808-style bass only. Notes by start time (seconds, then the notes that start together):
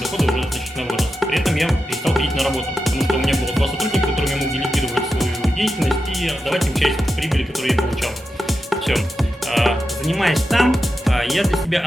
0.19 C#2
1.46 E2
1.69 C#2
2.07 C#2
3.01 C#2
3.33 B1
3.57 B1
3.94 B1
5.21 D#2
5.44 B1
5.82 B1
6.76 B1
7.08 C#2
7.32 C#2
7.69 C#2
8.96 E2
9.19 C#2
9.57 C#2
10.51 C#2
10.83 G#1
11.07 G#1
11.44 G#1